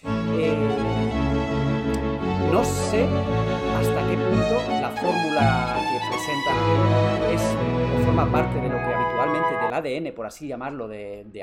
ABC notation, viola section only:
X:1
M:3/4
L:1/8
Q:1/4=168
K:A
V:1 name="Viola section"
[A,C] [A,C] [A,C] [A,C] [A,C] [A,C] | [A,C] [A,C] [A,C] [A,C] [A,C] [A,C] | [A,C] [A,C] [A,C] [A,C] [A,C] [A,C] | [A,C] [A,C] [A,C] [A,C] [A,C] [A,C] |
[K:E] z2 [A,C]2 [A,C]2 | z2 [F,D]2 [F,D]2 | [E,E]4 [E,E]2 | [E,B,]4 [F,B,] z |
z6 |]